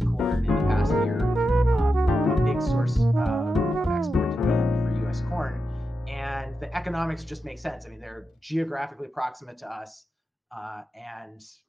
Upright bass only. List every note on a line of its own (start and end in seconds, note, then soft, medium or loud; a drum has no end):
0.01 0.17 A#1 medium
0.18 muted upright bass stroke soft
0.31 0.59 F1 medium
0.60 0.88 F#1 medium
0.90 1.18 G#1 medium
1.20 1.48 A#1 medium
1.48 1.77 B1 medium
1.78 2.07 C#2 medium
2.07 2.36 G#2 medium
2.37 2.53 A#2 medium
2.54 muted upright bass stroke soft
2.67 2.95 B2 medium
2.96 3.24 A#2 medium
3.26 3.54 G#2 medium
3.55 3.71 F#2 medium
3.72 muted upright bass stroke soft
3.84 4.13 F2 medium
4.13 4.42 D#2 medium
4.43 8.25 A#1 medium